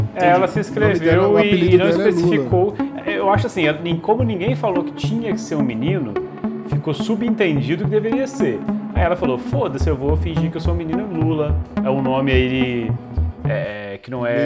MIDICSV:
0, 0, Header, 1, 2, 480
1, 0, Start_track
1, 0, Key_signature, 3, "major"
1, 0, Tempo, 560748
1, 1912, Time_signature, 4, 2, 24, 8
1, 11680, End_track
2, 0, Start_track
2, 0, Title_t, "Analog synth bass"
2, 0, Program_c, 0, 38
2, 233, Note_on_c, 0, 64, 72
2, 397, Note_off_c, 0, 64, 0
2, 474, Note_on_c, 0, 52, 72
2, 539, Note_off_c, 0, 52, 0
2, 714, Note_on_c, 0, 45, 68
2, 823, Note_off_c, 0, 45, 0
2, 953, Note_on_c, 0, 45, 80
2, 1117, Note_off_c, 0, 45, 0
2, 1194, Note_on_c, 0, 57, 97
2, 1303, Note_off_c, 0, 57, 0
2, 1434, Note_on_c, 0, 45, 73
2, 1543, Note_off_c, 0, 45, 0
2, 1674, Note_on_c, 0, 64, 75
2, 1782, Note_off_c, 0, 64, 0
2, 1912, Note_on_c, 0, 52, 82
2, 2021, Note_off_c, 0, 52, 0
2, 2151, Note_on_c, 0, 45, 74
2, 2261, Note_off_c, 0, 45, 0
2, 2392, Note_on_c, 0, 61, 99
2, 2556, Note_off_c, 0, 61, 0
2, 2631, Note_on_c, 0, 64, 70
2, 2796, Note_off_c, 0, 64, 0
2, 2872, Note_on_c, 0, 45, 97
2, 2938, Note_off_c, 0, 45, 0
2, 3111, Note_on_c, 0, 64, 76
2, 3276, Note_off_c, 0, 64, 0
2, 3348, Note_on_c, 0, 52, 72
2, 3416, Note_off_c, 0, 52, 0
2, 3591, Note_on_c, 0, 45, 74
2, 3701, Note_off_c, 0, 45, 0
2, 3829, Note_on_c, 0, 50, 83
2, 3995, Note_off_c, 0, 50, 0
2, 4070, Note_on_c, 0, 62, 95
2, 4181, Note_off_c, 0, 62, 0
2, 4309, Note_on_c, 0, 50, 76
2, 4420, Note_off_c, 0, 50, 0
2, 4549, Note_on_c, 0, 57, 72
2, 4660, Note_off_c, 0, 57, 0
2, 4790, Note_on_c, 0, 57, 81
2, 4901, Note_off_c, 0, 57, 0
2, 5030, Note_on_c, 0, 50, 73
2, 5141, Note_off_c, 0, 50, 0
2, 5272, Note_on_c, 0, 66, 92
2, 5437, Note_off_c, 0, 66, 0
2, 5512, Note_on_c, 0, 57, 74
2, 5676, Note_off_c, 0, 57, 0
2, 5752, Note_on_c, 0, 50, 100
2, 5818, Note_off_c, 0, 50, 0
2, 5990, Note_on_c, 0, 57, 76
2, 6155, Note_off_c, 0, 57, 0
2, 6229, Note_on_c, 0, 57, 76
2, 6296, Note_off_c, 0, 57, 0
2, 6471, Note_on_c, 0, 50, 71
2, 6581, Note_off_c, 0, 50, 0
2, 6712, Note_on_c, 0, 50, 80
2, 6876, Note_off_c, 0, 50, 0
2, 6951, Note_on_c, 0, 61, 98
2, 7061, Note_off_c, 0, 61, 0
2, 7190, Note_on_c, 0, 57, 93
2, 7301, Note_off_c, 0, 57, 0
2, 7433, Note_on_c, 0, 56, 73
2, 7597, Note_off_c, 0, 56, 0
2, 7672, Note_on_c, 0, 40, 100
2, 7738, Note_off_c, 0, 40, 0
2, 7911, Note_on_c, 0, 59, 74
2, 8076, Note_off_c, 0, 59, 0
2, 8154, Note_on_c, 0, 47, 75
2, 8219, Note_off_c, 0, 47, 0
2, 8392, Note_on_c, 0, 40, 71
2, 8502, Note_off_c, 0, 40, 0
2, 8633, Note_on_c, 0, 40, 78
2, 8797, Note_off_c, 0, 40, 0
2, 8871, Note_on_c, 0, 52, 96
2, 8981, Note_off_c, 0, 52, 0
2, 9114, Note_on_c, 0, 40, 69
2, 9223, Note_off_c, 0, 40, 0
2, 9356, Note_on_c, 0, 59, 75
2, 9464, Note_off_c, 0, 59, 0
2, 9596, Note_on_c, 0, 47, 80
2, 9704, Note_off_c, 0, 47, 0
2, 9835, Note_on_c, 0, 40, 72
2, 9943, Note_off_c, 0, 40, 0
2, 10074, Note_on_c, 0, 56, 102
2, 10237, Note_off_c, 0, 56, 0
2, 10315, Note_on_c, 0, 59, 74
2, 10478, Note_off_c, 0, 59, 0
2, 10555, Note_on_c, 0, 40, 96
2, 10619, Note_off_c, 0, 40, 0
2, 10795, Note_on_c, 0, 59, 71
2, 10958, Note_off_c, 0, 59, 0
2, 11033, Note_on_c, 0, 47, 70
2, 11098, Note_off_c, 0, 47, 0
2, 11274, Note_on_c, 0, 40, 77
2, 11382, Note_off_c, 0, 40, 0
2, 11511, Note_on_c, 0, 50, 82
2, 11676, Note_off_c, 0, 50, 0
2, 11680, End_track
0, 0, End_of_file